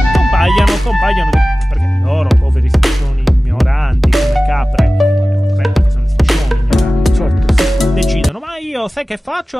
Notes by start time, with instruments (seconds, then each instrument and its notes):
Already playing: 808-style bass F#1, impact
0.04 flute A5
0.15 808-style bass F#1, kick
0.37 808-style bass F#2
0.47 808-style bass F#1, flute B5
0.58 808-style bass F#1, kick
0.68 snare
0.90 flute A5
1.33 808-style bass F#1, flute G5, kick
1.76 808-style bass F#2
2.31 808-style bass C#2, kick
2.74 808-style bass F#1, kick
2.84 snare
3.27 808-style bass G1, kick
3.49 808-style bass B2
3.60 808-style bass G1, kick
3.92 808-style bass G1
4.04 808-style bass G1, kick
4.14 synth pluck D5, snare
4.36 synth pluck F#5
4.79 808-style bass G2, synth pluck E5, kick
5.00 synth pluck D5
5.65 cross-stick
5.76 808-style bass G1, kick
6.20 808-style bass G1, kick
6.30 snare
6.51 cross-stick
6.70 808-style bass F#1, felt piano C#3 A3 E4, kick, closed hi-hat
6.75 felt piano F#4, closed hi-hat
7.06 808-style bass F#1, kick, closed hi-hat
7.27 808-style bass F#2
7.38 808-style bass F#1
7.49 808-style bass F#1, kick
7.59 synth pluck C#5, snare, closed hi-hat
7.78 felt piano C#3 A3 E4, synth pluck E5, closed hi-hat
7.83 felt piano F#4
8.03 closed hi-hat
8.24 808-style bass F#1, synth pluck D5, kick, closed hi-hat